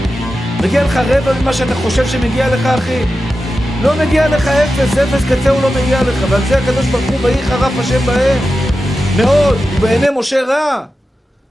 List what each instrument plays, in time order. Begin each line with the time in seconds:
0.05 fingered electric bass A#1, distorted electric guitar A#2, kick, open hi-hat
0.32 fingered electric bass A#2, distorted electric guitar F3
0.59 fingered electric bass F2, distorted electric guitar F3, snare, open hi-hat
0.86 fingered electric bass A#1, distorted electric guitar A#3, kick
1.13 fingered electric bass A#1, distorted electric guitar F3, kick, open hi-hat
1.28 snare
1.41 fingered electric bass A#1, distorted electric guitar C4, kick
1.68 fingered electric bass F2, distorted electric guitar F4, snare, open hi-hat
1.95 fingered electric bass A#1, distorted electric guitar C4, kick
2.22 fingered electric bass A#1, distorted electric guitar A#2, kick, open hi-hat
2.50 fingered electric bass A#2, distorted electric guitar F3
2.77 fingered electric bass F2, distorted electric guitar F3, snare, open hi-hat
3.03 fingered electric bass A#1, distorted electric guitar A#3, kick
3.30 fingered electric bass A#1, distorted electric guitar F3, kick, open hi-hat
3.57 fingered electric bass A#1, distorted electric guitar C4, kick
3.83 fingered electric bass F2, distorted electric guitar F4, snare, open hi-hat
4.11 fingered electric bass A#1, distorted electric guitar C4, kick
4.39 fingered electric bass C2, distorted electric guitar C3 G3 C4, kick, crash
4.65 fingered electric bass C2, distorted electric guitar C3 G3 C4, open hi-hat
4.77 distorted electric guitar G3 C4
4.90 fingered electric bass C2, distorted electric guitar C3 G3, snare, open hi-hat
4.94 distorted electric guitar C4
5.17 fingered electric bass C2, distorted electric guitar C3 G3 C4, kick, open hi-hat
5.31 distorted electric guitar G3 C4, kick
5.46 fingered electric bass A#2, kick, open hi-hat
5.59 distorted electric guitar G3 C4
5.73 fingered electric bass C2, distorted electric guitar C3 G3 C4, open hi-hat
5.86 distorted electric guitar G3 C4
5.99 fingered electric bass C2, distorted electric guitar C3 G3 C4, snare, open hi-hat
6.27 fingered electric bass C2, distorted electric guitar C3 G3 C4, open hi-hat
6.53 fingered electric bass C2, distorted electric guitar C3 G3 C4, kick, open hi-hat
6.79 fingered electric bass C2, distorted electric guitar C3 G3 C4, open hi-hat
6.93 distorted electric guitar G3 C4
7.08 fingered electric bass C2, distorted electric guitar C3 G3 C4, snare, open hi-hat
7.34 distorted electric guitar C3 G3, kick, open hi-hat
7.38 distorted electric guitar C4
7.47 distorted electric guitar G3 C4, kick
7.61 fingered electric bass C3, kick, open hi-hat
7.75 distorted electric guitar G3 C4
7.87 fingered electric bass C2, distorted electric guitar C3 G3 C4, open hi-hat
8.01 distorted electric guitar G3 C4
8.14 fingered electric bass C2, distorted electric guitar C3 G3 C4, snare, open hi-hat
8.40 fingered electric bass F#1, distorted electric guitar C3 G3 C4, open hi-hat
8.67 fingered electric bass G1, distorted electric guitar G2 D3, kick, open hi-hat
8.71 distorted electric guitar G3
8.94 fingered electric bass G1, distorted electric guitar G2 D3 G3, open hi-hat
9.07 distorted electric guitar D3 G3
9.20 distorted electric guitar G2 D3 G3, snare, open hi-hat
9.24 fingered electric bass G1
9.48 fingered electric bass G1, distorted electric guitar G2 D3 G3, kick, open hi-hat
9.62 distorted electric guitar D3 G3, kick
9.77 fingered electric bass F2, kick, open hi-hat
9.90 distorted electric guitar D3 G3
10.03 distorted electric guitar G2